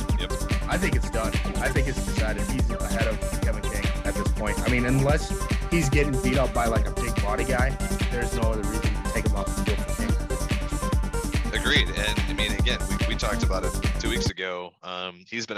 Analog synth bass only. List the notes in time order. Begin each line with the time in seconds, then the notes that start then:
0.20 G1
0.30 G1
0.40 G1
0.61 G1
0.72 G1
0.82 G1
1.03 G1
1.13 G1
1.24 G1
1.45 G1
1.55 G1
1.65 G1
1.86 G1
1.97 G1
2.07 G1
2.28 G1
2.38 G1
2.49 G1
2.70 G1
2.80 G1
2.90 G1
3.11 G1
3.22 G1
3.32 G1
3.53 G1
3.63 G1
3.74 G1
3.95 G1
4.05 G1
4.15 G1
4.36 G1
4.47 G1
4.57 G1
4.78 G1
4.88 G1
4.99 G1
5.20 G1
5.30 G1
5.40 G1
5.61 G1
5.72 G1
5.82 G1
6.03 G1
6.13 G1
6.24 G1
6.45 G1
6.55 G1
6.65 G1
6.86 G1
6.97 G1
7.07 G1
7.28 G1
7.38 G1
7.49 G1
7.70 G1
7.80 G1
7.90 G1
8.11 G1
8.22 G1
8.32 G1
8.53 G1
8.63 G1
8.74 G1
8.95 G1
9.05 G1
9.15 G1
9.36 G1
9.47 G1
9.57 G1
9.78 G1
9.88 G1
9.99 G1
10.20 G1
10.30 G1
10.40 G1
10.61 G1
10.72 G1
10.82 G1
11.03 G1
11.13 G1
11.24 G1
11.45 G1
11.55 G1
11.65 G1
11.86 G1
11.97 G1
12.07 G1
12.28 G1
12.38 G1
12.49 G1
12.70 G1
12.80 G1
12.90 G1
13.11 G1
13.22 G1
13.32 G1
13.53 G1
13.63 G1
13.74 G1
13.95 G1
14.05 G1
14.15 G1